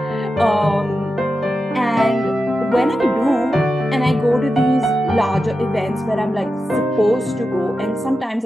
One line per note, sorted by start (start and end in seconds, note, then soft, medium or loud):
0.00 0.39 D3 soft
0.00 0.10 A3 soft
0.00 0.39 F#4 medium
0.00 0.39 A4 medium
0.00 0.39 A#4 medium
0.00 0.39 C5 medium
0.10 0.36 A3 soft
0.35 1.93 G2 soft
0.35 1.15 A#4 medium
0.35 1.14 D5 medium
0.63 1.68 D3 soft
0.89 1.43 G3 soft
1.17 1.95 A#3 soft
1.17 1.46 C5 medium
1.42 1.96 G3 soft
1.42 1.93 D5 medium
1.70 1.96 D4 soft
1.97 3.49 C3 soft
1.97 2.72 G4 medium
1.97 2.78 E5 medium
2.24 3.25 G3 soft
2.47 3.00 C4 soft
2.72 3.26 E4 medium
2.72 3.01 A#4 medium
3.00 3.52 C4 soft
3.00 3.49 C5 medium
3.27 3.53 E4 medium
3.53 4.04 D3 medium
3.53 4.53 F#4 medium
3.53 4.60 D5 medium
3.79 4.29 A3 medium
4.06 4.56 D3 medium
4.31 4.81 A3 medium
4.56 5.08 D3 soft
4.56 4.82 F#5 medium
4.83 5.08 A3 medium
4.83 5.10 F#5 medium
5.08 6.67 G2 medium
5.08 6.12 A#4 soft
5.08 6.13 G5 medium
5.34 6.40 D3 soft
5.60 6.14 G3 soft
5.87 6.68 A#3 soft
6.15 6.69 G3 soft
6.42 6.70 D4 soft
6.70 7.25 C3 soft
6.70 7.49 D#4 medium
6.70 7.48 C5 medium
7.00 7.51 G3 soft
7.26 8.22 C3 soft
7.52 8.22 G3 soft
7.77 8.22 D#4 soft
7.77 8.22 A#4 medium